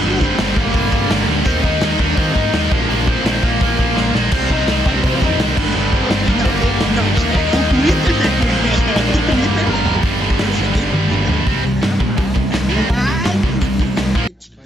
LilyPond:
<<
  \new Staff \with { instrumentName = "Lead electric guitar" } { \time 4/4 \key c \minor \tempo 4 = 168 <d' d''>8 <c' c''>4 <bes bes'>2 r8 | <c' c''>8 <ees' ees''>4 <d' d''>8 <c' c''>8 <ees' ees''>4 <d' d''>8~ | <d' d''>8 <c' c''>4 <bes bes'>2 r8 | <c' c''>8 <ees' ees''>4 <d' d''>8 <c' c''>8 <ees' ees''>4 <d' d''>8~ |
<d' d''>8 <c' c''>4 <bes bes'>2 r8 | <bes bes'>8 <ees' ees''>4 <d' d''>8 <c' c''>2 | <bes bes'>4 <d' d''>4 <bes bes'>4 <bes' bes''>8. r16 | r1 |
r1 | r1 | }
  \new Staff \with { instrumentName = "Distorted electric guitar" } { \clef bass \time 4/4 \key c \minor <g, d g>8 <g, d g>8 <g, d g>8 <g, d g>8 <g, d g>8 <g, d g>8 <g, d g>8 <g, d g>8 | <ees bes ees'>8 <ees bes ees'>8 <ees bes ees'>8 <ees bes ees'>8 <ees bes ees'>8 <ees bes ees'>8 <ees bes ees'>8 <bes, f bes>8 | <bes, f bes>8 <bes, f bes>8 <bes, f bes>8 <bes, f bes>8 <bes, f bes>8 <bes, f bes>8 <bes, f bes>8 <bes, f bes>8 | <c g c'>8 <c g c'>8 <c g c'>8 <c g c'>8 <c g c'>8 <c g c'>8 <c g c'>8 <g, d g>8 |
<g, d g>8 <g, d g>8 <g, d g>8 <g, d g>8 <g, d g>8 <g, d g>8 <g, d g>8 <g, d g>8 | <ees bes ees'>8 <ees bes ees'>8 <ees bes ees'>8 <ees bes ees'>8 <ees bes ees'>8 <ees bes ees'>8 <ees bes ees'>8 <bes, f bes>8 | <bes, f bes>8 <bes, f bes>8 <bes, f bes>8 <bes, f bes>8 <g, d g>8 <g, d g>8 <g, d g>8 <g, d g>8 | <g, d g>8 <g, d g>8 <g, d g>8 <g, d g>8 <g, d g>8 <g, d g>8 <g, d g>8 <g, d g>8 |
<c g c'>8 <c g>8 <c g>8 <c g>8 <c g>8 <c g>8 <c g>8 <c g c'>8 | <c g>8 <c g>8 <c g>8 <c g>8 <c g>8 <c g>8 <c g>8 <bes, f bes>8 | }
  \new Staff \with { instrumentName = "Picked electric bass" } { \clef bass \time 4/4 \key c \minor g,,4 g,,8 g,,8 g,,8 g,,8 g,,8 d,8 | ees,8 ees,8 ees,8 ees,8 ees8 aes,8 ees,8 bes,,8 | bes,,4 bes,,8 bes,,8 bes,,8 bes,,8 bes,,8 bes,,8 | c,8 c,8 c,8 c,8 c8 f,8 c,8 g,,8 |
g,,4 g,,8 g,,8 g,,8 g,,8 g,,8 g,,8 | ees,8 ees,8 ees,8 ees,8 ees8 aes,8 c,8 bes,,8 | bes,,4 bes,,8 bes,,8 g,,8 g,,8 g,,8 g,,8 | g,,8 g,,8 g,,8 g,,8 g,,8 g,,8 g,,8 d,8 |
c,8 c,8 g,8 bes,8 c,4 c,4 | c,4 g,8 c,8 c,4 c,8 bes,,8 | }
  \new DrumStaff \with { instrumentName = "Drums" } \drummode { \time 4/4 r8 bd8 <hho sn>8 bd8 <hho bd>8 bd8 <hho sn>4 | <hho bd>8 bd8 <hho sn>8 bd8 <hho bd>8 bd8 <hho sn>8 bd8 | hho8 bd8 <hho sn>8 bd8 <hho bd>8 bd8 sn8 sn8 | <cymc hho bd>8 bd8 <hho sn>8 bd8 <hho bd>8 bd8 <hho sn>8 <cymc bd>8 |
r8 bd8 <hho sn>8 bd8 <hho bd>8 bd8 <hho sn>4 | <hho bd>8 bd8 <hho sn>8 bd8 <hho bd>8 bd8 <hho sn>8 <cymc bd>8 | r8 bd8 <hho sn>8 bd8 <bd sn>4 toml8 tomfh8 | <hho bd>8. bd16 <hho sn>4 <bd sn>8 tommh8 toml8 tomfh8 |
<hho bd>4 <hho sn>8 bd8 <hho bd>8 bd8 <hho sn>4 | <hho bd>4 <hho sn>8 bd8 <hho bd>8 bd8 <hho sn>8 bd8 | }
>>